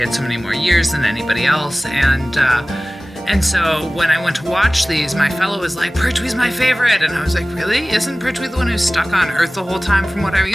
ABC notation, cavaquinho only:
X:1
M:4/4
L:1/16
Q:1/4=92
K:F
V:1 name="Cavaquinho"
[Adfb] [dfb] z [dfb]2 [dfb] [Adfb] [dfb] [Adfb] [dfb] z [dfb]2 [dfb] [Adfb] [dfb] | [FBdg] [Bdg] z [Bdg]2 [Bdg] [FBdg] [Bdg] [EBce] [Bce] z [Bce]2 [Bce] [EBce] [Bce] | [EAcf] [Acf] z [Acf]2 [Acf] [EAcf] [Acf] [EAcf] [Acf] z [Acf]2 [Acf] [EAcf] [Acf] | [EAcf] [Acf] z [Acf]2 [Acf] [EAcf] [Acf] [EAcf] [Acf] z [Acf]2 [Acf] [EAcf] [Acf] |]